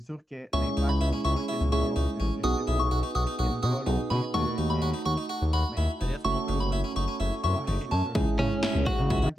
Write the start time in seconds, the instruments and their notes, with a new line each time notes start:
0.53 analog synth bass C#2, synth keys G#3 C#4 E4 G#4, harpsichord E4, synth bell C#6
0.77 analog synth bass C#2, harpsichord D#4
0.89 analog synth bass C#2, synth bell B5
1.01 analog synth bass C#2, harpsichord E4
1.13 harpsichord C#4
1.25 analog synth bass C#2, harpsichord E4, synth bell C#6
1.37 harpsichord C#4
1.48 harpsichord E4
1.60 analog synth bass C#2
1.72 analog synth bass C#2, synth keys G#3 C#4 E4 G#4, harpsichord E4, synth bell C#6
1.96 analog synth bass C#2, harpsichord D#4
2.20 analog synth bass A1, harpsichord C#4
2.44 analog synth bass B1, synth keys B3 D#4 F#4 G#4, harpsichord F#4, synth bell D#6
2.67 analog synth bass B1, harpsichord E4
2.79 analog synth bass B1, synth bell C#6
2.91 analog synth bass B1, harpsichord F#4
3.03 harpsichord D#4
3.15 analog synth bass B1, harpsichord F#4, synth bell D#6
3.27 harpsichord D#4
3.39 analog synth bass B1, harpsichord F#4
3.63 analog synth bass B2, harpsichord F#4, synth bell D#6
3.86 analog synth bass B1, synth keys B3 D#4 F#4 G#4, harpsichord D#4
4.10 analog synth bass B2, harpsichord C#4, synth bell B5
4.34 analog synth bass D#2, synth keys A3 D#4 F#4 A4, harpsichord F#4, synth bell C#6
4.58 analog synth bass D#2, harpsichord D#4
4.70 analog synth bass D#2, synth bell B5
4.82 analog synth bass D#2, harpsichord F#4
4.94 harpsichord D#4
5.06 analog synth bass D#2, harpsichord F#4, synth bell C#6
5.17 harpsichord D#4
5.29 harpsichord F#4
5.41 analog synth bass D#2
5.53 analog synth bass D#2, harpsichord F#4, synth bell B5
5.77 analog synth bass D#2, harpsichord E4
6.01 analog synth bass E1, harpsichord D#4
6.25 analog synth bass F#1, synth keys A3 C#4 F#4 A4, harpsichord E4, synth bell C#6
6.48 analog synth bass F#1, harpsichord D#4
6.60 analog synth bass F#1, synth bell B5
6.72 analog synth bass F#1, harpsichord E4
6.84 harpsichord C#4
6.96 analog synth bass F#1, harpsichord D#4, synth bell C#6
7.08 harpsichord C#4
7.20 analog synth bass F#1, harpsichord E4
7.44 analog synth bass F#2, harpsichord E4, synth bell C#6
7.67 analog synth bass F#1, harpsichord D#4
7.91 analog synth bass F#2, harpsichord C#4, synth bell A5
8.15 analog synth bass C#2, synth keys G#3 C#4 E4 G#4, harpsichord D#4, kick
8.39 analog synth bass C#3, synth keys G#3 C#4 E4 G#4, harpsichord C#4, clean electric guitar C#4, mid tom
8.63 harpsichord E4, snare
8.75 analog synth bass C#2
8.86 harpsichord F#4, clean electric guitar F#4, kick
8.98 analog synth bass C#3
9.10 analog synth bass C#2, harpsichord E4, kick
9.22 analog synth bass C#3, harpsichord E4